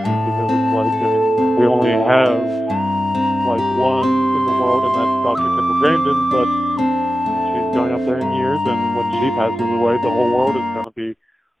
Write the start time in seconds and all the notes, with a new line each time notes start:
Already playing: G3 D4 A#4
0.04 A2 A5
0.49 C4
0.92 A4
1.38 C4
1.82 E4
2.26 C4
2.68 G2 A#5
3.15 C4
3.58 G4
4.02 C4 C6
4.48 E4
4.94 C4
5.35 F2 D6 E6
5.85 C4
6.31 D4
6.78 C4 A5
7.26 A3
7.73 C4
8.20 G2 A#5
8.65 A#3
9.13 F4
9.59 A#3 A#5
10.03 D4
10.47 A#3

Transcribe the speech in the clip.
because it's like I mean we only have like one in the world, and that's Dr. Temple Grandin. But I mean, she's going up there in years, and when she passes away, the whole world is going to be